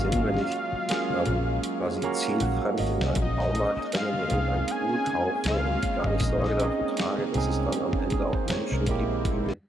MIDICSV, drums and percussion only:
0, 0, Header, 1, 2, 480
1, 0, Start_track
1, 0, Key_signature, -5, "minor"
1, 0, Tempo, 759494
1, 82, Time_signature, 4, 2, 24, 8
1, 6027, End_track
2, 0, Start_track
2, 0, Title_t, "Drums"
2, 77, Note_on_c, 9, 42, 95
2, 81, Note_on_c, 9, 36, 116
2, 85, Note_on_c, 9, 62, 33
2, 85, Note_on_c, 9, 64, 76
2, 140, Note_off_c, 9, 42, 0
2, 144, Note_off_c, 9, 36, 0
2, 148, Note_off_c, 9, 62, 0
2, 148, Note_off_c, 9, 64, 0
2, 215, Note_on_c, 9, 62, 28
2, 215, Note_on_c, 9, 63, 61
2, 232, Note_on_c, 9, 38, 36
2, 278, Note_off_c, 9, 62, 0
2, 278, Note_off_c, 9, 63, 0
2, 295, Note_off_c, 9, 38, 0
2, 327, Note_on_c, 9, 42, 57
2, 390, Note_off_c, 9, 42, 0
2, 457, Note_on_c, 9, 63, 39
2, 520, Note_off_c, 9, 63, 0
2, 558, Note_on_c, 9, 62, 31
2, 561, Note_on_c, 9, 42, 82
2, 577, Note_on_c, 9, 38, 101
2, 621, Note_off_c, 9, 62, 0
2, 624, Note_off_c, 9, 42, 0
2, 640, Note_off_c, 9, 38, 0
2, 696, Note_on_c, 9, 63, 61
2, 760, Note_off_c, 9, 63, 0
2, 793, Note_on_c, 9, 42, 59
2, 801, Note_on_c, 9, 64, 71
2, 856, Note_off_c, 9, 42, 0
2, 864, Note_off_c, 9, 64, 0
2, 1033, Note_on_c, 9, 42, 82
2, 1097, Note_off_c, 9, 42, 0
2, 1173, Note_on_c, 9, 62, 30
2, 1236, Note_off_c, 9, 62, 0
2, 1277, Note_on_c, 9, 42, 58
2, 1279, Note_on_c, 9, 63, 57
2, 1340, Note_off_c, 9, 42, 0
2, 1343, Note_off_c, 9, 63, 0
2, 1518, Note_on_c, 9, 42, 68
2, 1520, Note_on_c, 9, 63, 72
2, 1581, Note_off_c, 9, 42, 0
2, 1583, Note_off_c, 9, 63, 0
2, 1755, Note_on_c, 9, 46, 48
2, 1758, Note_on_c, 9, 64, 66
2, 1818, Note_off_c, 9, 46, 0
2, 1821, Note_off_c, 9, 64, 0
2, 1904, Note_on_c, 9, 38, 86
2, 1967, Note_off_c, 9, 38, 0
2, 1992, Note_on_c, 9, 42, 90
2, 1997, Note_on_c, 9, 36, 115
2, 2002, Note_on_c, 9, 64, 75
2, 2055, Note_off_c, 9, 42, 0
2, 2061, Note_off_c, 9, 36, 0
2, 2065, Note_off_c, 9, 64, 0
2, 2131, Note_on_c, 9, 63, 59
2, 2150, Note_on_c, 9, 38, 32
2, 2195, Note_off_c, 9, 63, 0
2, 2214, Note_off_c, 9, 38, 0
2, 2243, Note_on_c, 9, 42, 60
2, 2306, Note_off_c, 9, 42, 0
2, 2479, Note_on_c, 9, 42, 74
2, 2495, Note_on_c, 9, 38, 102
2, 2542, Note_off_c, 9, 42, 0
2, 2558, Note_off_c, 9, 38, 0
2, 2613, Note_on_c, 9, 62, 26
2, 2613, Note_on_c, 9, 63, 56
2, 2677, Note_off_c, 9, 62, 0
2, 2677, Note_off_c, 9, 63, 0
2, 2717, Note_on_c, 9, 42, 59
2, 2723, Note_on_c, 9, 64, 70
2, 2780, Note_off_c, 9, 42, 0
2, 2786, Note_off_c, 9, 64, 0
2, 2957, Note_on_c, 9, 42, 80
2, 3020, Note_off_c, 9, 42, 0
2, 3093, Note_on_c, 9, 62, 31
2, 3156, Note_off_c, 9, 62, 0
2, 3199, Note_on_c, 9, 42, 54
2, 3203, Note_on_c, 9, 63, 54
2, 3262, Note_off_c, 9, 42, 0
2, 3266, Note_off_c, 9, 63, 0
2, 3437, Note_on_c, 9, 42, 67
2, 3443, Note_on_c, 9, 63, 68
2, 3451, Note_on_c, 9, 38, 99
2, 3500, Note_off_c, 9, 42, 0
2, 3506, Note_off_c, 9, 63, 0
2, 3515, Note_off_c, 9, 38, 0
2, 3580, Note_on_c, 9, 62, 31
2, 3643, Note_off_c, 9, 62, 0
2, 3682, Note_on_c, 9, 42, 63
2, 3685, Note_on_c, 9, 36, 88
2, 3745, Note_off_c, 9, 42, 0
2, 3748, Note_off_c, 9, 36, 0
2, 3819, Note_on_c, 9, 36, 81
2, 3882, Note_off_c, 9, 36, 0
2, 3917, Note_on_c, 9, 42, 90
2, 3923, Note_on_c, 9, 36, 122
2, 3928, Note_on_c, 9, 62, 33
2, 3928, Note_on_c, 9, 64, 71
2, 3981, Note_off_c, 9, 42, 0
2, 3986, Note_off_c, 9, 36, 0
2, 3991, Note_off_c, 9, 62, 0
2, 3991, Note_off_c, 9, 64, 0
2, 4055, Note_on_c, 9, 62, 25
2, 4055, Note_on_c, 9, 63, 57
2, 4072, Note_on_c, 9, 38, 34
2, 4118, Note_off_c, 9, 62, 0
2, 4118, Note_off_c, 9, 63, 0
2, 4135, Note_off_c, 9, 38, 0
2, 4169, Note_on_c, 9, 42, 57
2, 4232, Note_off_c, 9, 42, 0
2, 4405, Note_on_c, 9, 42, 78
2, 4421, Note_on_c, 9, 38, 103
2, 4468, Note_off_c, 9, 42, 0
2, 4484, Note_off_c, 9, 38, 0
2, 4539, Note_on_c, 9, 63, 56
2, 4603, Note_off_c, 9, 63, 0
2, 4640, Note_on_c, 9, 42, 58
2, 4646, Note_on_c, 9, 64, 70
2, 4703, Note_off_c, 9, 42, 0
2, 4709, Note_off_c, 9, 64, 0
2, 4882, Note_on_c, 9, 42, 83
2, 4889, Note_on_c, 9, 62, 29
2, 4945, Note_off_c, 9, 42, 0
2, 4952, Note_off_c, 9, 62, 0
2, 5012, Note_on_c, 9, 36, 83
2, 5075, Note_off_c, 9, 36, 0
2, 5121, Note_on_c, 9, 42, 51
2, 5125, Note_on_c, 9, 63, 53
2, 5134, Note_on_c, 9, 36, 93
2, 5184, Note_off_c, 9, 42, 0
2, 5189, Note_off_c, 9, 63, 0
2, 5197, Note_off_c, 9, 36, 0
2, 5266, Note_on_c, 9, 36, 94
2, 5329, Note_off_c, 9, 36, 0
2, 5359, Note_on_c, 9, 42, 67
2, 5369, Note_on_c, 9, 62, 32
2, 5369, Note_on_c, 9, 63, 74
2, 5373, Note_on_c, 9, 38, 95
2, 5422, Note_off_c, 9, 42, 0
2, 5432, Note_off_c, 9, 62, 0
2, 5432, Note_off_c, 9, 63, 0
2, 5437, Note_off_c, 9, 38, 0
2, 5507, Note_on_c, 9, 62, 31
2, 5570, Note_off_c, 9, 62, 0
2, 5602, Note_on_c, 9, 42, 66
2, 5608, Note_on_c, 9, 36, 98
2, 5666, Note_off_c, 9, 42, 0
2, 5671, Note_off_c, 9, 36, 0
2, 5846, Note_on_c, 9, 42, 90
2, 5847, Note_on_c, 9, 36, 123
2, 5855, Note_on_c, 9, 62, 34
2, 5855, Note_on_c, 9, 64, 70
2, 5909, Note_off_c, 9, 42, 0
2, 5910, Note_off_c, 9, 36, 0
2, 5918, Note_off_c, 9, 62, 0
2, 5918, Note_off_c, 9, 64, 0
2, 5980, Note_on_c, 9, 63, 57
2, 5996, Note_on_c, 9, 38, 35
2, 6027, Note_off_c, 9, 38, 0
2, 6027, Note_off_c, 9, 63, 0
2, 6027, End_track
0, 0, End_of_file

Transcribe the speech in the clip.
Sinn, wenn ich ähm, quasi zielfremd in einen Baumarkt renne, mir irgendein Tool kaufe und gar nicht Sorge dafür trage, dass es dann am Ende auch Menschen gibt, die mit